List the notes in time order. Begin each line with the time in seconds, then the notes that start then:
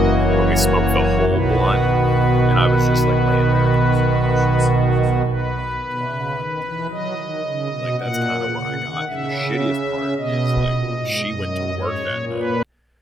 Already playing: F#1 F#2 E3 A#3 F#4 D#5
0.16 C#5
1.29 B1 B2 D#3 B3 F#4 B4
5.26 B4
5.81 B2
6.09 C#3
6.36 D#3
6.64 E3
6.90 F#3 D#5
7.18 D#3
7.44 C#3
7.71 B2
7.98 A#2 F#5
8.54 C#3
8.81 D#3
9.08 C#3 E5
10.18 B2 D#5
10.71 A#2
10.98 G#2
11.25 F#2
11.79 G#2 C#5
12.06 A#2
12.33 B4